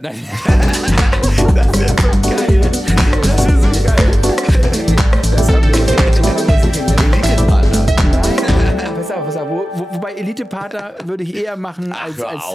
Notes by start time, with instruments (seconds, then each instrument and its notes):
0.48 fm bass G1, synth arpeggio sound F#3, string machine G3 B3 D4 F#4 A4, synth stab G3 A3 B3 D4 F#4, ambient pad A4, kick, closed hi-hat, cabasa
0.63 synth arpeggio sound G3, snare, closed hi-hat, high bongo, low conga
0.73 closed hi-hat, open hi-hat, cabasa
0.88 fm bass G1, closed hi-hat, high conga, cabasa
0.98 synth arpeggio sound A3, kick, snare, clap, closed hi-hat, cabasa
1.06 ambient pad F#5
1.13 cross-stick, closed hi-hat
1.22 fm bass G1, synth arpeggio sound B3, closed hi-hat, open hi-hat, cabasa
1.38 synth stab G3 A3 B3 D4 F#4, closed hi-hat, low conga, cabasa
1.48 synth arpeggio sound F#3, ambient pad D5, kick, closed hi-hat, cabasa
1.63 fm bass G1, closed hi-hat
1.73 synth arpeggio sound G3, cross-stick, closed hi-hat, open hi-hat, high bongo, cabasa
1.88 closed hi-hat, low conga, cabasa
1.98 fm bass G1, synth arpeggio sound F#3, kick, snare, clap, closed hi-hat, cabasa
2.13 synth arpeggio sound G3, closed hi-hat
2.23 synth stab G3 A3 B3 D4 F#4, closed hi-hat, open hi-hat, cabasa
2.38 open hi-hat, high bongo, cabasa
2.48 fm bass G1, synth arpeggio sound A3, kick, closed hi-hat, cabasa
2.62 closed hi-hat, high bongo, low conga
2.73 synth arpeggio sound B3, closed hi-hat, open hi-hat, cabasa
2.88 fm bass G1, closed hi-hat, high conga, cabasa
2.98 synth arpeggio sound F#3, kick, snare, clap, closed hi-hat, cabasa
3.13 cross-stick, closed hi-hat
3.23 fm bass G1, synth arpeggio sound G3, clap, closed hi-hat, open hi-hat, cabasa
3.38 synth stab G3 A3 B3 D4 F#4, closed hi-hat, low conga, cabasa
3.48 synth arpeggio sound F#3, kick, closed hi-hat, cabasa
3.62 fm bass G1, synth arpeggio sound G3, snare, open hi-hat, high bongo
3.74 closed hi-hat, open hi-hat, cabasa
3.87 kick, closed hi-hat, low conga, cabasa
3.98 fm bass G1, synth arpeggio sound A3, kick, snare, clap, closed hi-hat, cabasa
4.13 closed hi-hat
4.23 synth stab G3 A3 B3 D4 F#4, synth arpeggio sound B3, closed hi-hat, open hi-hat, cabasa
4.38 cross-stick, closed hi-hat, cabasa
4.48 fm bass A1, synth arpeggio sound G3, string machine A3 C4 E4 G4 G5, kick, closed hi-hat, cabasa
4.63 snare, closed hi-hat, high bongo, low conga
4.74 synth arpeggio sound A3, closed hi-hat, open hi-hat, cabasa
4.88 fm bass A1, closed hi-hat, high conga, cabasa
4.92 ambient pad G5
4.98 synth arpeggio sound G3, kick, snare, clap, closed hi-hat, cabasa
5.13 synth arpeggio sound A3, cross-stick, closed hi-hat
5.23 fm bass A1, closed hi-hat, open hi-hat, cabasa
5.37 synth stab G3 A3 C4 E4 G4, closed hi-hat, low conga, cabasa
5.49 synth arpeggio sound C4, synth pluck A4, kick, closed hi-hat, cabasa
5.63 fm bass A1, synth pluck A4, closed hi-hat
5.73 synth arpeggio sound E4, cross-stick, closed hi-hat, open hi-hat, high bongo, cabasa
5.88 synth pluck C5, closed hi-hat, low conga, cabasa
5.98 fm bass A1, synth arpeggio sound G3, synth pluck C5, kick, snare, clap, closed hi-hat, cabasa
6.13 closed hi-hat
6.24 synth stab G3 A3 C4 E4 G4, synth arpeggio sound A3, closed hi-hat, open hi-hat, cabasa
6.38 open hi-hat, high bongo, cabasa
6.48 fm bass A1, synth arpeggio sound G3, synth pluck E5, kick, closed hi-hat, cabasa
6.62 synth arpeggio sound A3, closed hi-hat, high bongo, low conga
6.73 closed hi-hat, open hi-hat, cabasa
6.88 fm bass A1, closed hi-hat, high conga, cabasa
6.98 synth arpeggio sound C4, kick, snare, clap, closed hi-hat, cabasa
7.13 cross-stick, closed hi-hat
7.23 fm bass A1, synth arpeggio sound E4, synth pluck E5, clap, closed hi-hat, open hi-hat, cabasa
7.37 synth stab G3 A3 C4 E4 G4, closed hi-hat, low conga, cabasa
7.49 synth arpeggio sound G3, kick, closed hi-hat, cabasa
7.63 fm bass G1, snare, open hi-hat, high bongo
7.73 synth arpeggio sound A3, closed hi-hat, open hi-hat, cabasa
7.88 synth pluck E5, kick, closed hi-hat, low conga, cabasa
7.98 fm bass E1, synth arpeggio sound G3, kick, snare, clap, closed hi-hat, cabasa
8.13 synth arpeggio sound C4, closed hi-hat
8.23 synth stab G3 A3 C4 E4 G4, closed hi-hat, open hi-hat, cabasa
8.38 synth arpeggio sound E4, cross-stick, closed hi-hat, cabasa
8.49 fm bass A1, synth arpeggio sound G3, synth stab G3 A3 C4 E4 G4, ambient pad A4, snare, clap, floor tom
8.57 ambient pad D5
8.65 ambient pad G5